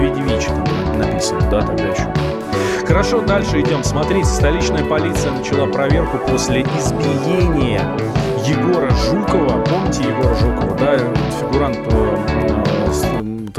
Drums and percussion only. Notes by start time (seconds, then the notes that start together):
0.28 closed hi-hat
0.48 closed hi-hat
0.66 snare, closed hi-hat
0.86 closed hi-hat
1.03 closed hi-hat
1.24 closed hi-hat
1.40 kick, closed hi-hat
1.61 closed hi-hat
1.78 closed hi-hat
1.98 closed hi-hat
2.15 snare, closed hi-hat
2.53 closed hi-hat
2.73 closed hi-hat
2.90 kick, closed hi-hat
3.28 closed hi-hat
3.48 closed hi-hat
3.65 snare, closed hi-hat
3.86 closed hi-hat
4.03 closed hi-hat
4.23 kick, closed hi-hat
4.40 kick, closed hi-hat
4.61 snare, closed hi-hat
4.78 closed hi-hat
4.98 closed hi-hat
5.15 snare, closed hi-hat
5.36 closed hi-hat
5.53 closed hi-hat
5.73 closed hi-hat
5.90 kick, closed hi-hat
6.28 closed hi-hat
6.48 closed hi-hat
6.65 snare, closed hi-hat
6.86 closed hi-hat
7.03 closed hi-hat
7.24 closed hi-hat
7.40 kick, closed hi-hat
7.61 closed hi-hat
7.78 closed hi-hat
7.99 closed hi-hat
8.16 snare, closed hi-hat
8.53 closed hi-hat
8.74 closed hi-hat
8.90 kick, closed hi-hat
9.28 closed hi-hat
9.49 closed hi-hat
9.66 snare, closed hi-hat
9.86 closed hi-hat
10.03 closed hi-hat
10.23 kick, closed hi-hat
10.40 kick, closed hi-hat
10.61 closed hi-hat
10.78 closed hi-hat
10.98 closed hi-hat
11.15 snare, closed hi-hat
11.53 closed hi-hat
11.73 closed hi-hat
11.90 kick, closed hi-hat
12.28 closed hi-hat
12.48 closed hi-hat
12.65 snare, closed hi-hat
12.86 closed hi-hat
13.03 closed hi-hat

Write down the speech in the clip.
Видевичи там было написано, да, тогда еще можно. Хорошо, дальше идем. Смотрите, столичная полиция начала проверку после избиения Егора Жукова. Помните Егора Жукова, да? Фигурант э, э, вот